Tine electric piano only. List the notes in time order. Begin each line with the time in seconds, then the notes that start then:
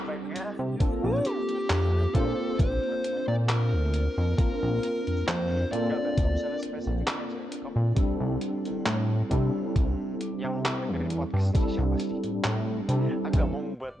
Already playing: G3 C4 D4 E4 A4
0.79 A#3 C4 D4 F4 A4
2.13 A#3 C4 D4 F4 C5
4.37 A#3 C4 D4 F4 A#4
5.72 A#3 C4 D4 F4 A4
7.95 G3 C4 D4 E4 A4
9.29 G3 C4 D4 E4 A4
11.53 G3 C4 D4 E4 A4
12.88 G3 C4 D4 E4 A4